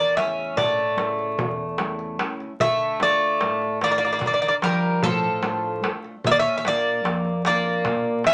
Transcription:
0.00 0.54 E2 medium
0.00 0.17 A#3 medium
0.00 0.15 D5 medium
0.17 0.82 C#3 soft
0.17 0.82 A3 soft
0.17 0.55 C#4 medium
0.17 0.82 E4 soft
0.17 0.55 E5 medium
0.17 darbuka tek medium
0.56 1.35 A2 medium
0.56 2.17 A3 medium
0.56 2.15 D5 medium
0.56 darbuka tek medium
0.56 darbuka dum medium
0.78 darbuka tek soft
0.96 1.62 C#3 soft
0.96 1.62 A3 soft
0.96 1.63 E4 medium
0.96 darbuka tek medium
1.19 darbuka tek soft
1.38 2.17 E2 medium
1.38 darbuka dum medium
1.78 2.44 C#3 soft
1.78 2.18 A3 soft
1.78 2.19 E4 medium
1.78 darbuka tek medium
1.99 darbuka tek soft
2.19 2.52 A3 medium
2.19 2.52 C#4 soft
2.19 2.52 E4 medium
2.19 darbuka tek medium
2.40 darbuka tek soft
2.60 3.38 D3 medium
2.60 2.98 A3 medium
2.60 2.98 E5 medium
2.60 darbuka dum medium
3.00 3.65 A3 medium
3.00 3.78 A3 medium
3.00 3.65 D4 soft
3.00 3.65 F4 medium
3.00 3.78 D5 medium
3.00 darbuka tek medium
3.41 4.20 A2 medium
3.41 darbuka tek medium
3.62 darbuka tek soft
3.81 4.46 A3 soft
3.81 3.89 A#3 medium
3.81 4.46 D4 soft
3.81 4.46 F4 medium
3.81 3.89 D5 medium
3.81 darbuka tek medium
3.91 3.96 A#3 medium
3.91 3.97 D5 medium
3.98 4.04 A#3 medium
3.98 4.03 D5 medium
3.98 darbuka tek soft
4.05 4.11 A#3 soft
4.05 4.10 D5 soft
4.12 4.18 A#3 medium
4.12 4.18 D5 medium
4.19 5.00 D3 medium
4.19 4.25 A#3 soft
4.19 4.25 D5 soft
4.19 darbuka tek medium
4.19 darbuka dum medium
4.26 4.32 A#3 soft
4.26 4.32 D5 medium
4.33 4.39 A#3 soft
4.33 4.39 D5 medium
4.42 4.47 A#3 medium
4.42 4.47 D5 medium
4.48 4.54 A#3 medium
4.48 4.54 D5 medium
4.62 5.27 F3 soft
4.62 5.01 G3 medium
4.62 5.27 D4 soft
4.62 5.27 F4 medium
4.62 5.03 A#4 medium
4.62 darbuka tek medium
5.03 5.81 A2 medium
5.03 5.90 F3 medium
5.03 5.90 A4 medium
5.03 darbuka dum medium
5.42 5.81 A3 medium
5.42 5.82 D4 soft
5.42 5.82 F4 medium
5.42 darbuka tek medium
5.82 6.15 A3 medium
5.82 6.15 D4 soft
5.82 6.15 F4 medium
5.82 darbuka tek medium
6.04 darbuka tek soft
6.24 7.02 A#2 medium
6.24 6.30 A#3 medium
6.24 6.31 E5 loud
6.24 darbuka dum medium
6.31 6.37 A#3 medium
6.31 6.37 D5 medium
6.39 6.56 C#4 medium
6.39 6.56 E5 loud
6.58 6.63 C#4 medium
6.58 6.64 E5 medium
6.65 7.29 A#3 medium
6.65 7.41 A#3 medium
6.65 7.29 D4 soft
6.65 7.29 F4 medium
6.65 7.46 D5 loud
6.65 darbuka tek medium
7.04 7.82 F2 medium
7.04 darbuka tek medium
7.25 darbuka tek soft
7.45 8.09 A#3 soft
7.45 8.22 A#3 medium
7.45 8.10 D4 soft
7.45 8.10 F4 medium
7.45 8.22 D5 medium
7.45 darbuka tek medium
7.64 darbuka tek soft
7.85 8.33 A#2 medium
7.85 darbuka tek medium
7.85 darbuka dum medium
8.24 8.33 D3 soft
8.24 8.33 A#3 medium
8.24 8.33 F4 medium
8.24 8.33 E5 loud
8.24 darbuka tek medium
8.28 8.33 C#4 medium

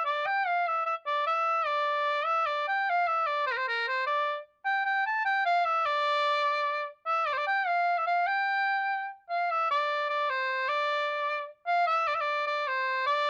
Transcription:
0.05 0.28 D5 medium
0.26 0.48 G5 medium
0.47 0.68 F5 medium
0.67 0.85 E5 medium
0.86 0.95 E5 medium
1.06 1.24 D5 medium
1.27 1.67 E5 loud
1.66 2.26 D5 loud
2.25 2.47 E5 loud
2.46 2.66 D5 medium
2.68 2.91 G5 medium
2.90 3.09 F5 loud
3.07 3.28 E5 medium
3.27 3.46 D5 medium
3.46 3.53 C5 loud
3.52 3.59 A#4 medium
3.57 3.66 C5 medium
3.68 3.86 A#4 medium
3.88 4.05 C5 medium
4.07 4.38 D5 medium
4.65 4.84 G5 loud
4.85 5.04 G5 medium
5.07 5.24 A5 loud
5.25 5.44 G5 loud
5.45 5.66 F5 medium
5.64 5.87 E5 loud
5.85 6.86 D5 loud
7.05 7.27 E5 loud
7.26 7.34 D5 medium
7.33 7.39 C5 medium
7.37 7.46 D5 medium
7.47 7.68 G5 loud
7.67 7.99 F5 medium
7.98 8.06 E5 medium
8.06 8.28 F5 loud
8.27 9.07 G5 loud
9.29 9.52 F5 medium
9.50 9.68 E5 loud
9.71 10.06 D5 medium
10.10 10.31 D5 medium
10.30 10.70 C5 medium
10.68 11.47 D5 loud
11.66 11.85 F5 loud
11.87 12.09 E5 loud
12.08 12.16 D5 medium
12.15 12.22 E5 medium
12.21 12.46 D5 medium
12.47 12.69 D5 medium
12.67 13.06 C5 loud
13.06 13.29 D5 loud

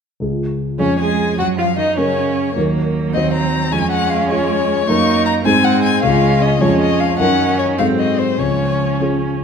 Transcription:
0.20 0.77 C#2 soft
0.20 0.76 G#3 soft
0.20 0.76 F4 soft
0.20 0.76 G#4 soft
0.78 1.37 F2 soft
0.78 0.86 C#3 soft
0.78 1.34 G#3 soft
0.78 0.98 C#4 medium
0.78 1.35 C#4 soft
0.78 1.35 G#4 soft
0.78 0.98 C#5 medium
0.98 1.37 G#3 medium
0.98 1.38 G#4 medium
0.98 1.38 G#5 medium
1.38 1.95 F#2 soft
1.38 1.59 F#3 medium
1.38 1.46 F#4 medium
1.38 1.47 F#5 medium
1.57 1.77 F3 medium
1.57 1.66 F4 medium
1.57 1.78 F5 medium
1.77 1.85 D#3 medium
1.77 1.99 D#4 medium
1.77 1.97 D#5 medium
1.97 2.54 C#3 soft
1.97 2.52 F#3 soft
1.97 2.55 C#4 medium
1.97 2.52 C#4 soft
1.97 2.52 A#4 soft
1.97 2.55 C#5 medium
2.55 3.12 D#2 soft
2.55 3.73 F#3 medium
2.55 3.10 F#3 soft
2.55 3.14 A#3 soft
2.55 3.11 D#4 soft
2.55 3.11 A#4 soft
3.13 3.71 D#2 medium
3.13 3.69 F#3 soft
3.13 3.74 C4 soft
3.13 3.69 F#4 soft
3.13 3.69 C5 soft
3.13 3.32 D#5 medium
3.34 3.74 A#5 medium
3.71 4.28 F2 medium
3.71 4.87 G#3 medium
3.71 4.87 C#4 medium
3.71 3.91 G#5 medium
3.91 4.11 F#5 medium
4.10 4.29 F5 medium
4.30 4.84 G#3 soft
4.30 4.85 F4 soft
4.30 4.89 C#5 medium
4.30 4.85 C#5 soft
4.87 5.44 F#2 medium
4.87 5.47 A#3 medium
4.87 5.42 A#3 soft
4.87 5.41 D#4 medium
4.87 5.42 D#4 soft
4.87 5.42 A#4 soft
4.87 5.25 C#6 medium
5.26 5.33 A#5 medium
5.45 6.02 G#2 medium
5.45 6.02 G#3 medium
5.45 6.04 C4 medium
5.45 5.99 C4 soft
5.45 6.00 D#4 soft
5.45 6.00 G#4 soft
5.45 5.66 G#5 medium
5.64 5.83 F#5 medium
5.83 6.03 G#5 medium
6.03 6.59 C#2 medium
6.03 6.60 G#3 medium
6.03 6.60 C#4 medium
6.03 6.57 C#4 soft
6.03 6.58 F4 soft
6.03 6.58 G#4 soft
6.03 6.43 F5 medium
6.42 6.62 D#5 medium
6.60 7.18 F2 medium
6.60 7.18 G#3 medium
6.60 7.18 C#4 medium
6.60 7.15 C#4 soft
6.60 7.16 F4 soft
6.60 7.16 G#4 soft
6.60 6.80 C#5 medium
6.81 7.02 D#5 medium
7.00 7.19 F5 medium
7.19 7.77 F#2 medium
7.19 7.81 D#3 medium
7.19 7.75 C#4 soft
7.19 7.80 C#4 medium
7.19 7.75 D#4 soft
7.19 7.76 A#4 soft
7.19 7.58 F#5 medium
7.59 7.67 C#5 medium
7.78 8.38 G#2 medium
7.78 8.42 F#3 medium
7.78 8.39 C4 medium
7.78 8.36 C4 soft
7.78 8.36 F#4 soft
7.78 8.36 A4 soft
7.78 7.86 F5 medium
7.99 8.20 D#5 medium
8.18 8.41 C5 medium
8.39 8.99 C#2 soft
8.39 9.42 F3 soft
8.39 9.40 C#4 soft
8.39 9.01 C#5 medium
9.01 9.43 C#4 soft
9.01 9.43 F4 soft
9.01 9.43 G#4 soft

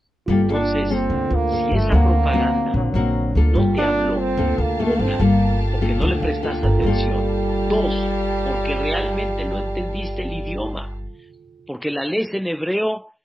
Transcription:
0.26 1.06 G1 medium
0.26 1.08 G3 medium
0.26 0.41 A#3 medium
0.26 1.27 F4 medium
0.26 0.41 F4 medium
0.26 1.29 A4 medium
0.26 0.41 A4 medium
0.32 1.30 G5 medium
0.49 0.87 A#3 medium
0.49 0.95 D4 loud
0.49 0.87 F4 medium
0.49 0.87 A4 medium
0.90 1.48 A#3 medium
0.90 1.36 C4 medium
0.90 1.48 F4 medium
0.90 1.49 A4 medium
1.10 1.29 D2 medium
1.10 1.90 D3 medium
1.30 1.69 D2 medium
1.30 1.92 F4 soft
1.30 1.92 A4 soft
1.30 1.90 A#4 soft
1.30 1.92 C5 soft
1.35 1.76 A#3 loud
1.52 1.78 A#3 medium
1.52 1.78 F4 soft
1.52 1.78 A4 medium
1.71 1.91 G1 medium
1.71 1.97 A3 medium
1.90 2.70 D2 medium
1.90 2.72 D3 medium
1.90 2.19 A#3 medium
1.90 2.19 C4 medium
1.90 3.51 D4 soft
1.90 3.52 A#4 soft
1.90 3.53 C5 soft
1.94 2.76 A#3 loud
1.94 2.19 F#4 medium
1.94 3.54 F#5 medium
2.33 2.91 A#3 medium
2.33 2.92 C4 medium
2.33 2.92 F#4 medium
2.74 2.93 A#1 medium
2.74 3.54 D3 medium
2.74 2.85 F#3 medium
2.84 2.91 F3 medium
2.90 3.36 F#3 medium
2.94 3.32 A#1 medium
2.94 3.32 A#3 medium
2.94 3.33 C4 medium
2.94 3.33 F#4 medium
3.35 3.54 D2 medium
3.35 3.74 A#3 medium
3.35 3.74 F4 medium
3.35 3.74 A4 medium
3.53 4.34 G1 medium
3.53 4.36 G3 medium
3.53 6.58 F4 medium
3.53 6.80 G4 medium
3.53 6.59 A4 medium
3.53 6.80 F5 medium
3.53 6.80 A5 medium
3.59 6.42 G5 medium
3.77 4.35 A#3 medium
3.77 4.21 D4 loud
3.77 4.35 F4 medium
3.77 4.35 A4 medium
4.19 4.62 C4 loud
4.37 4.57 D2 medium
4.37 5.18 D3 medium
4.37 4.64 A#3 medium
4.37 4.64 F4 medium
4.37 4.65 A4 medium
4.58 4.96 D2 medium
4.58 4.82 A#3 medium
4.79 5.02 A3 medium
4.79 5.05 A#3 medium
4.79 5.06 F4 medium
4.79 5.06 A4 medium
4.99 5.18 G1 medium
4.99 5.21 C4 medium
5.19 5.98 G1 medium
5.19 6.00 G3 medium
5.19 5.78 A#3 medium
5.19 5.59 A#3 medium
5.19 5.78 F4 medium
5.19 5.79 A4 medium
5.81 6.39 A#3 medium
5.81 6.40 F4 medium
5.81 6.40 A4 medium
6.01 6.21 D2 medium
6.01 6.82 D3 medium
6.22 6.60 D2 medium
6.22 6.41 F5 medium
6.42 6.82 A#3 soft
6.42 6.82 F4 medium
6.42 6.82 A4 medium
6.42 6.62 G5 soft
6.62 6.82 G1 medium
6.62 6.77 F4 soft
6.62 6.80 A4 soft
6.62 6.84 A#4 soft
6.62 6.85 G5 soft
6.62 6.82 A#5 medium
6.78 11.08 G3 medium
6.78 11.00 F4 medium
6.78 11.03 A4 medium
6.83 11.05 G1 medium
6.83 10.88 G3 medium
6.83 11.10 A#3 medium
6.83 11.12 F4 medium
6.83 10.87 G4 medium
6.83 10.87 F5 medium
6.83 10.87 A5 medium
6.88 11.13 A4 medium
6.88 11.12 G5 medium

